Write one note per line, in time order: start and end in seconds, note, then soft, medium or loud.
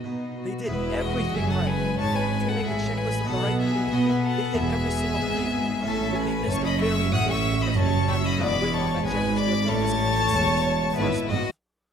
0.00 0.63 B3 soft
0.00 0.33 F#4 soft
0.00 0.64 F#4 soft
0.00 0.37 D#5 medium
0.04 0.59 B2 soft
0.04 0.62 B2 medium
0.04 0.36 B3 soft
0.04 0.37 D#4 medium
0.37 0.69 B3 soft
0.37 0.69 F#4 medium
0.65 1.30 B3 medium
0.65 3.22 E4 medium
0.65 3.23 G#4 medium
0.69 1.30 E1 medium
0.69 1.30 E2 medium
0.69 1.30 G#3 medium
0.69 0.99 E4 medium
0.69 1.03 B4 medium
0.69 1.00 E5 medium
1.01 1.34 F#4 medium
1.01 1.36 D#5 medium
1.01 1.33 F#5 loud
1.34 1.98 F#1 medium
1.34 1.97 F#2 medium
1.34 1.95 F#2 medium
1.34 2.61 G#3 medium
1.34 1.50 G#4 medium
1.34 1.49 E5 loud
1.34 1.50 G#5 loud
1.50 1.66 A4 medium
1.50 1.68 F#5 medium
1.50 1.67 A5 medium
1.66 1.98 B4 medium
1.66 1.98 G#5 medium
1.66 1.98 B5 loud
1.98 2.62 G#1 medium
1.98 2.62 G#2 medium
1.98 2.59 G#2 medium
1.98 2.14 C#5 loud
1.98 2.17 A5 loud
1.98 2.15 C#6 loud
2.15 2.47 B4 medium
2.15 2.50 G#5 medium
2.15 2.47 B5 loud
2.47 2.63 A4 medium
2.47 2.65 F#5 medium
2.47 2.63 A5 medium
2.62 3.27 A1 medium
2.62 3.26 A2 medium
2.62 3.24 A2 medium
2.62 3.26 G#3 medium
2.62 2.95 G#4 medium
2.62 2.99 E5 medium
2.62 2.95 G#5 loud
2.96 3.27 B4 medium
2.96 3.28 G#5 medium
2.96 3.27 B5 loud
3.23 3.91 B3 medium
3.23 4.51 D#4 medium
3.23 4.52 F#4 medium
3.23 3.59 A4 medium
3.27 3.91 B1 medium
3.27 3.90 B2 medium
3.27 3.88 B2 medium
3.27 3.91 B3 medium
3.27 3.60 F#5 medium
3.27 3.60 A5 loud
3.59 3.91 G#4 medium
3.59 3.95 E5 medium
3.59 3.92 G#5 loud
3.92 4.55 B2 medium
3.92 4.55 B3 medium
3.92 4.51 B3 medium
3.92 4.55 B3 medium
3.92 3.98 F#4 medium
3.92 4.11 D#5 medium
3.92 4.08 F#5 loud
4.09 4.24 G#4 medium
4.09 4.27 E5 medium
4.09 4.16 G#5 loud
4.24 4.56 A4 medium
4.24 4.56 F#5 medium
4.24 4.56 A5 loud
4.52 5.79 B3 medium
4.52 5.80 E4 medium
4.56 5.21 E1 medium
4.56 5.17 E2 medium
4.56 5.21 E2 medium
4.56 5.82 B3 medium
4.56 5.85 G#4 medium
4.56 5.82 E5 loud
4.56 5.83 G#5 loud
5.21 5.84 G#1 medium
5.21 5.81 G#2 medium
5.21 5.84 G#2 medium
5.81 8.35 A3 medium
5.81 8.36 C#4 medium
5.81 8.37 E4 medium
5.85 6.48 A1 medium
5.85 6.45 A2 medium
5.85 6.48 A2 medium
5.85 6.48 C#4 medium
5.85 6.17 A4 medium
5.85 6.17 E5 loud
5.85 6.16 A5 loud
6.16 6.49 B4 medium
6.16 6.50 G#5 medium
6.16 6.49 B5 loud
6.48 7.12 F#1 medium
6.48 7.09 F#2 medium
6.48 7.12 F#2 medium
6.48 7.75 C#4 medium
6.48 6.66 C#5 medium
6.48 6.64 A5 medium
6.48 6.65 C#6 loud
6.65 6.82 D#5 loud
6.65 6.80 B5 medium
6.65 6.71 D#6 loud
6.80 7.14 E5 loud
6.80 7.14 C#6 loud
6.80 7.12 E6 loud
7.12 7.77 A1 loud
7.12 7.74 A2 medium
7.12 7.78 A2 medium
7.12 7.30 F#5 loud
7.12 7.29 D#6 loud
7.12 7.19 F#6 loud
7.29 7.62 E5 medium
7.29 7.63 C#6 loud
7.29 7.61 E6 loud
7.62 7.78 D#5 medium
7.62 7.77 B5 medium
7.62 7.78 D#6 loud
7.77 8.41 F#1 medium
7.77 8.42 F#2 medium
7.77 8.38 F#2 medium
7.77 8.40 C#4 medium
7.77 8.10 C#5 medium
7.77 8.12 A5 loud
7.77 8.10 C#6 loud
8.10 8.25 E5 loud
8.10 8.25 C#6 loud
8.10 8.26 E6 loud
8.26 8.42 D#5 loud
8.26 8.41 B5 medium
8.26 8.42 D#6 loud
8.37 9.04 E1 medium
8.37 9.64 G#3 medium
8.37 9.05 G#3 loud
8.37 9.64 B3 medium
8.37 9.65 E4 medium
8.42 9.02 E2 medium
8.42 9.05 E2 medium
8.42 8.74 D5 loud
8.42 8.75 B5 medium
8.42 8.73 D6 loud
8.73 9.06 C#5 medium
8.73 9.04 A5 loud
8.73 9.05 C#6 loud
9.05 9.69 G#1 medium
9.05 9.66 G#2 medium
9.05 9.68 G#2 medium
9.05 9.69 G#3 medium
9.05 9.38 B4 loud
9.05 9.39 G#5 loud
9.05 9.37 B5 loud
9.37 9.69 D5 loud
9.37 9.70 B5 loud
9.37 9.69 D6 loud
9.65 10.91 A3 medium
9.65 10.92 C#4 medium
9.65 10.93 E4 medium
9.65 10.97 A5 loud
9.69 10.34 A1 medium
9.69 10.30 A2 medium
9.69 10.34 A2 medium
9.69 10.97 A3 medium
9.69 10.98 C#5 loud
9.69 10.98 C#6 loud
10.33 10.97 E1 medium
10.33 10.93 E2 medium
10.33 10.97 E2 medium
10.93 11.52 B3 medium
10.93 11.52 E4 medium
10.97 11.06 G#1 loud
10.97 11.26 G#2 medium
10.97 11.06 G#2 medium
10.97 11.06 B3 medium
10.97 11.29 E4 medium
10.97 11.28 B4 medium
10.97 11.29 E5 loud
11.28 11.37 G#1 medium
11.28 11.52 G#2 medium
11.28 11.38 G#2 loud
11.28 11.38 B3 medium
11.28 11.52 F#4 medium
11.28 11.52 D#5 medium
11.28 11.52 F#5 loud